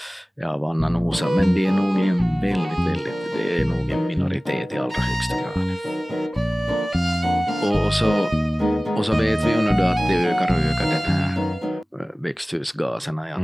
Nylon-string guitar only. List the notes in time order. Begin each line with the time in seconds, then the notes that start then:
1.11 D3 F3 A#3 D4
1.67 D3 F3 A#3 D4
1.94 D3 F3 A#3 D4
2.50 D3 F3 A#3 D4
3.06 D3 F3 A#3 D4
3.32 D3 F3 A#3 D4
3.90 D#3 F#3 B3 D#4
4.45 D#3 F#3 B3 D#4
4.70 D#3 F#3 B3 D#4
5.29 D#3 F#3 B3 D#4
5.84 D#3 F#3 B3 D#4
6.09 D#3 F#3 B3 D#4
6.68 D3 F3 A#3 D4
7.23 D3 F3 A#3 D4
7.47 D3 F3 A#3 D4
8.03 D#3 G#3 B3 D#4
8.59 D#3 G#3 B3 D#4
8.85 D#3 G#3 B3 D#4
9.42 D#3 F#3 A#3 D#4
9.98 D#3 F#3 A#3 D#4
10.24 D#3 F#3 A#3 D#4
10.80 D#3 F#3 B3 D#4
11.36 D#3 F#3 B3 D#4
11.61 D#3 F#3 B3 D#4